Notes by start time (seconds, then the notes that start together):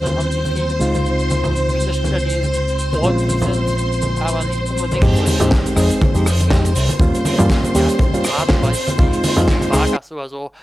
Already playing: D#2 G3 A#3 C#4 F4 C5
0.06 high conga, shaker
0.20 shaker
0.32 shaker
0.45 high conga, shaker
0.56 shaker
0.69 shaker
0.79 C#2 G#3 C4 D#4 F4, shaker
0.95 high conga, shaker
1.06 shaker
1.19 shaker
1.30 high conga, shaker
1.44 low conga, shaker
1.56 shaker
1.69 high conga, shaker
1.80 shaker
1.94 shaker
2.04 high conga, shaker
2.18 shaker
2.30 shaker
2.43 high conga, shaker
2.54 shaker
2.68 shaker
2.79 shaker
2.93 high conga, shaker
3.03 A#1 G#3 C4 C#4 F4, shaker
3.18 shaker
3.29 high conga, shaker
3.42 low conga, shaker
3.53 shaker
3.67 high conga, shaker
3.78 shaker
3.92 shaker
4.02 high conga, shaker
4.16 shaker
4.28 shaker
4.41 high conga, shaker
4.52 shaker
4.66 shaker
4.78 shaker
4.91 high conga, shaker
5.02 F2 G#3 C4 D#4 G4 C5, kick, closed hi-hat, crash, sub drop, shaker
5.16 closed hi-hat, shaker
5.27 open hi-hat, high conga, shaker
5.40 G#2 G#3 C4 D#4 G4, closed hi-hat, low conga, shaker
5.51 kick, snare, closed hi-hat, shaker
5.66 closed hi-hat, high conga, shaker
5.76 F2 G#3 C4 D#4 G#4, cross-stick, open hi-hat, shaker
5.90 closed hi-hat, shaker
6.01 kick, closed hi-hat, high conga, shaker
6.14 F2 G#3 C4 D#4 G4, closed hi-hat, shaker
6.26 cross-stick, open hi-hat, shaker
6.39 closed hi-hat, high conga, shaker
6.50 G#3 C4 D#4 G4, kick, snare, closed hi-hat, shaker
6.65 closed hi-hat, shaker
6.75 C2, open hi-hat, shaker
6.89 closed hi-hat, high conga, shaker
7.00 D#2 G3 A#3 C#4 F4, kick, closed hi-hat, shaker
7.14 closed hi-hat, shaker
7.25 open hi-hat, high conga, shaker
7.38 G2 G3 A#3 C#4 F4, closed hi-hat, low conga, shaker
7.50 kick, snare, closed hi-hat, shaker
7.63 closed hi-hat, high conga, shaker
7.75 D#2 G3 A#3 C#4 G4, open hi-hat, shaker
7.89 closed hi-hat, shaker
7.99 kick, closed hi-hat, high conga, shaker
8.13 G3 A#3 C#4 F4, closed hi-hat, shaker
8.24 cross-stick, open hi-hat, shaker
8.38 closed hi-hat, high conga, shaker
8.49 G3 A#3 C#4 F4, kick, snare, closed hi-hat, shaker
8.63 A#1, closed hi-hat, shaker
8.74 open hi-hat, shaker
8.88 closed hi-hat, high conga, shaker
8.98 C#2 G#3 C4 D#4 F4, kick, closed hi-hat, shaker
9.13 closed hi-hat, shaker
9.23 open hi-hat, high conga, shaker
9.36 F2 G#3 C4 D#4 F4, closed hi-hat, low conga, shaker
9.48 kick, snare, closed hi-hat, shaker
9.61 closed hi-hat, high conga, shaker
9.73 C#2 G#3 C4 D#4 G#4, cross-stick, open hi-hat, shaker
9.87 closed hi-hat, shaker